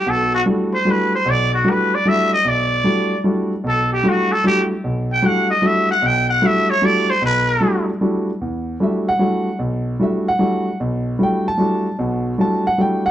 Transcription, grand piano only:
0.06 0.40 B1 medium
0.06 0.40 B2 medium
0.46 0.73 G3 medium
0.46 0.73 A3 medium
0.46 0.73 D4 soft
0.46 0.74 E4 soft
0.46 0.74 F#4 medium
0.85 1.13 G3 medium
0.85 1.13 A3 medium
0.85 1.13 D4 soft
0.85 1.13 E4 medium
0.85 1.13 F#4 medium
1.26 1.60 B1 medium
1.64 1.92 G3 medium
1.64 1.92 A3 soft
1.64 1.92 D4 medium
1.64 1.93 E4 soft
1.64 1.93 F#4 medium
2.05 2.33 G3 medium
2.05 2.33 A3 medium
2.05 2.33 D4 medium
2.05 2.33 E4 soft
2.05 2.33 F#4 medium
2.45 2.79 B1 medium
2.84 3.12 G3 medium
2.84 3.12 A3 soft
2.84 3.12 D4 soft
2.84 3.12 E4 soft
2.84 3.12 F#4 medium
3.24 3.52 G3 medium
3.24 3.52 A3 soft
3.24 3.52 D4 soft
3.24 3.52 E4 medium
3.24 3.52 F#4 medium
3.64 3.98 B1 medium
4.03 4.31 G3 medium
4.03 4.31 A3 soft
4.03 4.31 D4 soft
4.03 4.31 E4 soft
4.03 4.31 F#4 medium
4.44 4.71 G3 medium
4.44 4.71 A3 soft
4.44 4.71 D4 soft
4.44 4.71 E4 soft
4.44 4.72 F#4 medium
4.84 5.18 B1 medium
5.22 5.50 G3 medium
5.22 5.50 A3 medium
5.22 5.51 D4 soft
5.22 5.51 E4 soft
5.22 5.51 F#4 medium
5.62 5.90 G3 medium
5.62 5.90 A3 medium
5.62 5.90 D4 medium
5.62 5.90 E4 medium
5.62 5.90 F#4 medium
6.02 6.37 B1 medium
6.42 6.70 G3 medium
6.42 6.70 A3 medium
6.42 6.70 D4 soft
6.42 6.70 E4 medium
6.42 6.70 F#4 medium
6.82 7.10 G3 medium
6.82 7.10 A3 medium
6.82 7.10 D4 medium
6.82 7.10 E4 soft
6.82 7.10 F#4 medium
7.22 7.56 B1 medium
7.61 7.89 G3 medium
7.61 7.89 A3 medium
7.61 7.89 D4 soft
7.61 7.89 E4 soft
7.61 7.89 F#4 medium
8.01 8.29 G3 medium
8.01 8.29 A3 medium
8.01 8.29 D4 medium
8.01 8.29 E4 medium
8.01 8.29 F#4 medium
8.41 8.75 E2 medium
8.80 9.08 G3 medium
8.80 9.08 A3 medium
8.80 9.08 D4 soft
8.80 9.08 E4 soft
8.80 9.08 F#4 medium
8.80 9.07 E5 medium
9.09 9.57 F#5 loud
9.19 9.47 G3 medium
9.19 9.48 A3 soft
9.19 9.48 D4 soft
9.19 9.48 E4 soft
9.19 9.48 F#4 medium
9.59 9.94 B1 medium
10.00 10.27 G3 medium
10.00 10.28 A3 soft
10.00 10.28 D4 soft
10.00 10.28 E4 soft
10.00 10.28 F#4 medium
10.00 10.27 E5 medium
10.28 10.76 F#5 medium
10.39 10.67 G3 medium
10.39 10.67 A3 soft
10.39 10.67 D4 soft
10.39 10.67 E4 medium
10.39 10.67 F#4 medium
10.80 11.14 B1 medium
11.19 11.46 G3 medium
11.19 11.46 A3 medium
11.19 11.47 D4 soft
11.19 11.47 E4 soft
11.19 11.47 F#4 medium
11.23 11.46 G5 medium
11.48 11.96 A5 loud
11.58 11.86 G3 medium
11.58 11.86 A3 soft
11.58 11.86 D4 soft
11.58 11.86 E4 soft
11.58 11.86 F#4 medium
11.99 12.33 B1 medium
11.99 12.33 B2 medium
12.38 12.65 G3 medium
12.38 12.66 A3 soft
12.38 12.66 D4 medium
12.38 12.66 E4 soft
12.38 12.66 F#4 medium
12.38 12.65 A5 medium
12.67 12.78 F#5 medium
12.78 13.05 G3 medium
12.78 13.05 A3 soft
12.78 13.05 D4 soft
12.78 13.06 E4 medium
12.78 13.06 F#4 medium
12.78 13.05 G5 medium
13.06 13.10 F#5 loud

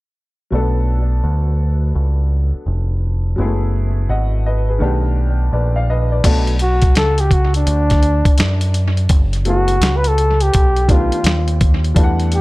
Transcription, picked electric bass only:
0.52 1.20 B1 medium
1.24 1.92 D2 medium
1.95 2.51 C#2 medium
2.54 muted picked electric bass stroke soft
2.66 3.34 F1 medium
3.38 4.06 F#1 medium
4.09 4.77 G#1 medium
4.81 5.49 B1 medium
5.53 6.20 A#1 medium
6.24 6.92 B1 medium
6.96 7.64 C#2 medium
7.67 8.22 D2 medium
8.25 muted picked electric bass stroke soft
8.39 9.06 F#2 medium
9.10 9.77 F#1 loud
9.81 10.49 C#2 medium
10.54 11.09 B1 medium
11.12 muted picked electric bass stroke soft
11.24 11.92 D#2 medium
11.96 12.41 E2 medium

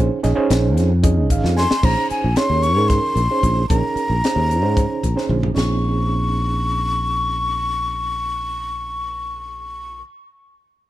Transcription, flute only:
1.58 1.87 C6 medium
1.85 2.10 A#5 medium
2.11 2.38 G#5 medium
2.37 2.64 C6 medium
2.63 2.90 C#6 medium
2.88 3.69 C6 medium
3.69 5.26 A#5 medium
5.56 10.00 C#6 medium

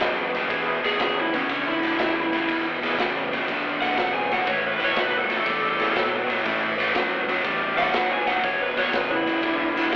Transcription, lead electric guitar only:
0.86 1.16 G#4 medium
1.21 1.34 E4 medium
1.35 1.66 C#4 medium
1.68 2.63 E4 medium
3.82 4.13 F#5 medium
4.14 4.30 G#5 medium
4.33 4.48 F#5 medium
4.48 4.63 C#5 medium
4.67 4.81 B4 medium
4.84 4.98 C#5 medium
5.00 5.14 B4 medium
5.18 6.11 A4 medium
7.78 8.10 F#5 loud
8.12 8.27 G#5 medium
8.27 8.43 F#5 medium
8.44 8.62 C#5 medium
8.62 8.77 B4 medium
8.79 8.95 C#5 medium
8.95 9.10 B4 medium
9.11 9.95 E4 medium

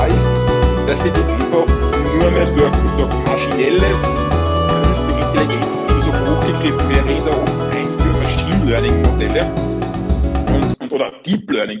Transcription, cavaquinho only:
0.10 0.23 D4 soft
0.10 0.23 A4 medium
0.10 0.23 B4 medium
0.10 0.23 D5 medium
0.24 0.35 A4 medium
0.24 0.35 B4 medium
0.24 0.36 D5 medium
0.36 muted cavaquinho stroke soft
0.48 0.62 A4 medium
0.48 0.62 B4 medium
0.48 0.61 D5 medium
0.63 0.76 D4 medium
0.63 0.76 A4 medium
0.63 0.76 B4 medium
0.63 0.76 D5 medium
0.77 1.01 A4 medium
0.77 1.00 B4 medium
0.77 0.99 D5 medium
1.00 1.14 A4 soft
1.00 1.14 B4 medium
1.00 1.14 D5 medium
1.16 1.28 E4 soft
1.16 1.28 B4 soft
1.16 1.28 C#5 medium
1.16 1.28 E5 soft
1.29 1.40 B4 medium
1.29 1.40 C#5 medium
1.29 1.40 E5 medium
1.40 muted cavaquinho stroke soft
1.68 1.80 E4 medium
1.68 1.81 B4 medium
1.68 1.81 C#5 medium
1.68 1.80 E5 medium
1.81 1.93 B4 medium
1.81 1.93 C#5 medium
1.81 1.93 E5 medium
1.93 2.06 E4 medium
1.93 2.06 B4 medium
1.93 2.05 C#5 soft
1.93 2.04 E5 soft
2.05 2.19 B4 medium
2.05 2.19 C#5 medium
2.05 2.19 E5 medium
2.19 2.32 F#4 soft
2.19 2.33 A4 medium
2.19 2.33 C#5 medium
2.19 2.32 E5 medium
2.33 2.44 A4 medium
2.33 2.45 C#5 medium
2.33 2.45 E5 medium
2.45 muted cavaquinho stroke soft
2.57 2.72 A4 medium
2.57 2.71 C#5 medium
2.57 2.71 E5 medium
2.73 2.85 F#4 medium
2.73 2.86 A4 soft
2.73 2.86 C#5 soft
2.73 2.85 E5 medium
2.86 3.11 A4 medium
2.86 3.11 C#5 medium
2.86 3.10 E5 medium
3.11 3.25 A4 medium
3.11 3.25 C#5 medium
3.11 3.24 E5 medium
3.26 3.38 D4 soft
3.26 3.38 B4 medium
3.26 3.39 C#5 medium
3.26 3.39 D5 medium
3.40 3.51 B4 medium
3.40 3.51 C#5 medium
3.40 3.52 D5 medium
3.52 muted cavaquinho stroke soft
3.79 3.91 D4 medium
3.79 3.91 B4 medium
3.79 3.92 C#5 medium
3.79 3.91 D5 medium
3.92 4.04 B4 medium
3.92 4.04 C#5 medium
3.92 4.04 D5 medium
4.04 4.17 D4 medium
4.04 4.16 B4 soft
4.04 4.16 C#5 medium
4.04 4.15 D5 medium
4.16 4.30 B4 medium
4.16 4.30 C#5 medium
4.16 4.29 D5 medium
4.31 4.43 D4 soft
4.31 4.44 G#4 medium
4.31 4.44 B4 medium
4.31 4.44 E5 medium
4.45 4.56 G#4 medium
4.45 4.56 B4 medium
4.45 4.56 E5 medium
4.56 muted cavaquinho stroke soft
4.68 4.83 G#4 medium
4.68 4.82 B4 medium
4.68 4.82 E5 medium
4.83 4.96 D4 soft
4.83 4.96 G#4 soft
4.83 4.97 B4 medium
4.83 4.96 E5 medium
4.97 5.21 G#4 medium
4.97 5.20 B4 medium
4.97 5.19 E5 medium
5.21 5.35 G#4 medium
5.21 5.35 B4 medium
5.21 5.34 E5 medium
5.36 5.48 A4 soft
5.36 5.49 C#5 soft
5.36 5.49 E5 medium
5.36 5.48 G#5 medium
5.50 5.60 C#5 medium
5.50 5.60 E5 medium
5.50 5.60 G#5 medium
5.61 muted cavaquinho stroke soft
5.88 6.01 A4 medium
5.88 6.01 C#5 medium
5.88 6.01 E5 medium
5.88 6.00 G#5 medium
6.01 6.13 C#5 medium
6.01 6.13 E5 medium
6.01 6.14 G#5 medium
6.13 6.26 A4 soft
6.13 6.26 C#5 soft
6.13 6.25 E5 soft
6.13 6.24 G#5 medium
6.25 6.40 C#5 medium
6.25 6.40 E5 medium
6.25 6.39 G#5 medium
6.40 6.53 D4 soft
6.40 6.54 G#4 medium
6.40 6.54 B4 medium
6.40 6.53 E5 medium
6.54 6.65 G#4 medium
6.54 6.66 B4 medium
6.54 6.66 E5 medium
6.66 muted cavaquinho stroke soft
6.79 6.93 G#4 medium
6.79 6.92 B4 medium
6.79 6.92 E5 medium
6.94 7.06 D4 soft
6.94 7.07 G#4 medium
6.94 7.07 B4 medium
6.94 7.06 E5 medium
7.07 7.32 G#4 medium
7.07 7.31 B4 medium
7.07 7.30 E5 medium
7.31 7.45 G#4 medium
7.31 7.45 B4 medium
7.31 7.45 E5 medium
7.46 7.59 D4 medium
7.46 7.59 G#4 soft
7.46 7.59 B4 medium
7.46 7.58 E5 medium
7.60 7.71 G#4 medium
7.60 7.71 B4 medium
7.60 7.71 E5 medium
7.71 muted cavaquinho stroke soft
7.98 8.11 D4 medium
7.98 8.11 G#4 medium
7.98 8.12 B4 medium
7.98 8.11 E5 medium
8.13 8.24 G#4 medium
8.13 8.24 B4 medium
8.13 8.24 E5 medium
8.24 8.37 D4 soft
8.24 8.37 G#4 soft
8.24 8.36 B4 soft
8.24 8.35 E5 medium
8.37 8.51 G#4 medium
8.37 8.50 B4 medium
8.37 8.50 E5 medium

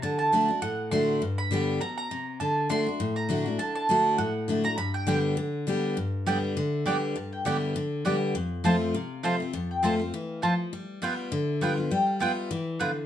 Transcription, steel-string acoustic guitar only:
0.03 0.31 D3 medium
0.32 0.49 D3 medium
0.32 0.49 A3 medium
0.32 0.49 D4 loud
0.32 0.47 F#4 loud
0.48 0.63 D4 soft
0.48 0.61 F#4 medium
0.62 1.19 A2 medium
0.91 1.20 D3 medium
0.91 1.21 A3 medium
0.91 1.21 D4 medium
0.91 1.21 F#4 medium
1.22 1.79 G2 medium
1.51 1.80 D3 medium
1.51 1.80 G3 medium
1.51 1.80 B3 medium
1.51 1.81 G4 loud
1.81 2.10 B2 medium
2.11 2.39 C3 medium
2.41 2.68 D3 medium
2.69 2.86 D3 medium
2.69 2.86 A3 medium
2.69 2.86 D4 medium
2.69 2.85 F#4 loud
2.86 3.00 D4 medium
2.86 2.99 F#4 medium
3.00 3.57 A2 medium
3.29 3.45 D3 medium
3.29 3.46 A3 medium
3.29 3.46 D4 loud
3.29 3.44 F#4 loud
3.46 3.60 D4 medium
3.46 3.59 F#4 medium
3.59 3.88 D3 medium
3.89 4.17 D3 medium
3.89 4.18 A3 medium
3.89 4.18 D4 medium
3.89 4.19 F#4 loud
4.18 4.75 A2 loud
4.48 4.64 D3 medium
4.48 4.65 A3 medium
4.48 4.65 D4 medium
4.48 4.63 F#4 medium
4.64 4.78 D4 soft
4.64 4.77 F#4 medium
4.78 5.35 G2 medium
5.07 5.36 D3 loud
5.07 5.36 G3 medium
5.07 5.36 B3 loud
5.07 5.37 G4 loud
5.37 5.66 D3 medium
5.67 5.96 D3 medium
5.67 5.96 G3 medium
5.67 5.96 B3 medium
5.67 5.97 G4 medium
5.97 6.54 G2 medium
6.26 6.55 D3 medium
6.26 6.55 G3 medium
6.26 6.56 B3 medium
6.26 6.56 G4 medium
6.57 6.84 D3 medium
6.86 7.14 D3 medium
6.86 7.15 G3 medium
6.86 7.15 B3 medium
6.86 7.16 G4 medium
7.16 7.73 G2 medium
7.45 7.74 D3 medium
7.45 7.74 G3 medium
7.45 7.75 B3 medium
7.45 7.75 G4 loud
7.76 8.04 D3 medium
8.05 8.34 D3 medium
8.05 8.34 G3 medium
8.05 8.34 B3 medium
8.05 8.35 G4 medium
8.35 8.92 F2 medium
8.64 8.93 F3 medium
8.64 8.93 A3 medium
8.64 8.94 C4 medium
8.64 8.94 F4 loud
8.94 9.51 C3 medium
9.23 9.40 F3 medium
9.23 9.40 A3 medium
9.23 9.41 C4 medium
9.23 9.39 F4 medium
9.40 9.54 C4 soft
9.40 9.53 F4 medium
9.53 10.11 F2 medium
9.83 9.99 F3 medium
9.83 10.00 A3 medium
9.83 10.00 C4 medium
9.83 9.98 F4 medium
9.99 10.13 C4 soft
9.99 10.13 F4 medium
10.14 10.42 E3 medium
10.43 10.72 F3 medium
10.73 11.00 G3 medium
11.02 11.30 G3 medium
11.02 11.31 B3 medium
11.02 11.32 F4 loud
11.32 11.89 D3 medium
11.61 11.77 G3 medium
11.61 11.78 B3 medium
11.61 11.76 F4 medium
11.78 11.92 B3 soft
11.78 11.91 F4 medium
11.91 12.19 G3 medium
12.20 12.49 G3 medium
12.20 12.50 B3 medium
12.20 12.50 F4 medium
12.51 12.79 E3 medium
12.81 13.05 D3 medium

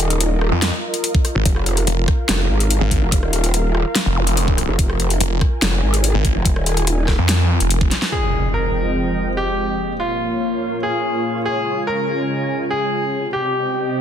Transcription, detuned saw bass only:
0.52 0.71 F2 loud
1.35 1.44 G#1 medium
1.87 2.06 F1 loud
2.81 3.00 G#1 loud
4.06 4.67 F1 loud
5.20 5.40 F1 loud
6.15 6.34 G#1 loud
7.19 7.59 F2 medium
7.60 7.90 F1 loud

